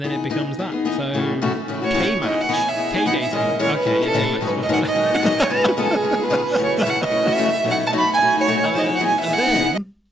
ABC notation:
X:1
M:4/4
L:1/8
Q:"Swing" 1/4=221
K:E
V:1 name="Violin"
z8 | z4 z c2 z | d f g e2 g f e | d2 c B2 A2 z |
B d f d2 f d c | B2 A G2 B2 z | c e f d2 e2 z | f a b g2 c2 z |
d f g e f3 z |]
V:2 name="Steel-string acoustic guitar"
[E,B,DG] z [E,B,DG] z [E,B,DG] [B,DG] [E,B,DG] z | [A,,C,E,A,CF] z [A,,C,E,A,CF] z [A,,C,E,A,CF] [E,A,CF] [A,,C,E,A,CF] z | [E,B,DG] z [E,B,DG] z [E,B,DG] [B,DG] [E,B,DG] z | [^A,,E,G,CG^A] z [A,,E,G,CGA] z [=A,,E,=G,CE=A] [G,CEA] [A,,E,G,CEA] z |
[G,,D,F,B,DG] z [G,,D,F,B,DG] z [G,,D,F,B,DG] [F,B,DG] [G,,D,F,B,DG] z | [C,G,B,^EG] z [C,G,B,EG] z [C,G,B,EG] [B,EG] [C,G,B,EG] z | [F,,C,E,A,CF] z [F,,C,E,A,CF] z [F,,C,E,A,CF] [E,A,CF] [F,,C,E,A,CF] z | [B,,F,A,DF] z [B,,F,A,DF] z [B,,F,A,DF] [A,DF] [B,,F,A,DF] z |
[E,B,DG] z [E,B,DG] z [E,B,DG] [B,DG] [E,B,DG] z |]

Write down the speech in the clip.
then it becomes that. So K match. K dating. Okay, yeah, K, K- match is much better. And then, and then,